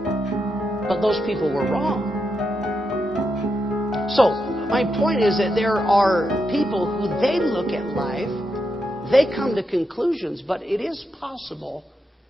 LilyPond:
\new Staff \with { instrumentName = "Felt piano" } { \time 3/4 \key gis \minor \tempo 4 = 115 << { dis''4. bis'8 ais'4 | bis'4. dis''8 fis''8 dis''8 | e''4. fis''8 gis''4 | e''4 fis''4 gis''8 r8 |
dis''4. cis''8 ais'4 | b'2 r4 | } \\ { bis,,8 gis8 gis'8 fis''8 gis'8 fis'8 | bis,,8 gis8 gis'8 fis''8 gis'8 fis'8 | cis,8 gis8 gis'8 e''8 gis'8 e'8 | cis,8 gis8 gis'8 e''8 gis'8 e'8 |
b,,8 gis8 gis'8 gis''8 gis'8 gis8 | b,,8 b,8 gis'8 gis''8 gis'8 gis8 | } >> }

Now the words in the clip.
But those people were wrong. So, my point is that there are people who they look at life, they come to conclusions, but it is possible